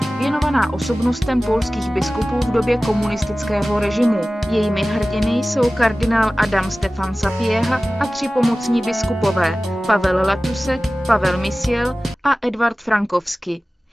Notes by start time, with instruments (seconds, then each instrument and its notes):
Already playing: picked electric bass G#2, bass clarinet C4
0.02 grand piano F#4, snare, closed hi-hat
0.22 grand piano C#4, closed hi-hat
0.42 picked electric bass D#2, grand piano C4, kick, snare, closed hi-hat
0.62 grand piano D#4, closed hi-hat
0.82 snare, closed hi-hat
1.02 grand piano E4, closed hi-hat
1.21 picked electric bass G#1, grand piano F#4, kick, closed hi-hat
1.41 bass clarinet G#3, grand piano G#4, snare, closed hi-hat
1.61 picked electric bass C#2, bass clarinet B3, grand piano E4, kick, closed hi-hat
1.82 closed hi-hat
2.01 bass clarinet C#4, grand piano D#4, snare, closed hi-hat
2.21 picked electric bass C#2, grand piano C#4, kick, closed hi-hat
2.41 picked electric bass B1, bass clarinet B3, grand piano D#4, kick, closed hi-hat
2.62 closed hi-hat
2.81 bass clarinet A3, grand piano C#4, snare, closed hi-hat
3.02 grand piano C#4, closed hi-hat
3.21 picked electric bass C#2, bass clarinet G#3, grand piano D#4, kick, closed hi-hat
3.42 grand piano C#4, snare, closed hi-hat
3.62 snare, closed hi-hat
3.82 grand piano E4, closed hi-hat
4.02 grand piano D#4, closed hi-hat
4.22 grand piano C#4, closed hi-hat
4.42 picked electric bass E2, grand piano F#4, kick, closed hi-hat
4.63 closed hi-hat
4.82 grand piano G#4, snare, closed hi-hat
5.02 picked electric bass B1, grand piano F#4, kick, snare, closed hi-hat
5.22 picked electric bass G#2, grand piano E4, kick, snare, closed hi-hat
5.43 closed hi-hat
5.63 picked electric bass C#2, grand piano F4, snare, closed hi-hat
5.83 grand piano C#4, closed hi-hat
6.02 picked electric bass G#1, grand piano B3, kick, snare, closed hi-hat
6.22 grand piano C#4, closed hi-hat
6.42 snare, closed hi-hat
6.63 grand piano F4, snare, closed hi-hat
6.83 picked electric bass C#2, grand piano F#4, kick, closed hi-hat
7.03 grand piano G#4, closed hi-hat
7.23 picked electric bass F#2, bass clarinet F#3, grand piano A4, kick, crash
7.44 snare, closed hi-hat
7.63 bass clarinet A3, grand piano F#4, snare, closed hi-hat
7.83 picked electric bass F#2, grand piano B3, kick, closed hi-hat
8.03 grand piano C#4, bass clarinet C#4, snare, closed hi-hat
8.23 closed hi-hat
8.43 bass clarinet B3, grand piano C#4, snare, closed hi-hat
8.63 grand piano F#4, closed hi-hat
8.83 bass clarinet A3, grand piano F4, closed hi-hat
9.03 picked electric bass F#2, grand piano F#4, kick, closed hi-hat
9.24 bass clarinet A3, snare, closed hi-hat
9.43 grand piano G#4, closed hi-hat
9.64 bass clarinet F#3, grand piano F#4, closed hi-hat
9.84 grand piano F4, snare, closed hi-hat
10.04 picked electric bass C#2, bass clarinet F3, grand piano C#4, kick, closed hi-hat
10.24 closed hi-hat
10.44 bass clarinet F3, grand piano B3, snare, closed hi-hat
10.64 grand piano C#4, closed hi-hat
10.84 picked electric bass C#2, grand piano B3, kick, snare, closed hi-hat
11.05 snare, closed hi-hat
11.24 grand piano C#4, snare, closed hi-hat
11.45 grand piano C#4, closed hi-hat
11.64 picked electric bass G#1, grand piano F4, kick, closed hi-hat
11.85 grand piano F4, closed hi-hat
12.05 snare, closed hi-hat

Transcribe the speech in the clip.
věnovaná osobnostem polských biskupů v době komunistického režimu. Jejími hrdiny jsou kardinál Adam Stefan Sapieha a tři pomocní biskupové Pavel Latusek, Pavel Misiel a Edvard Frankovsky.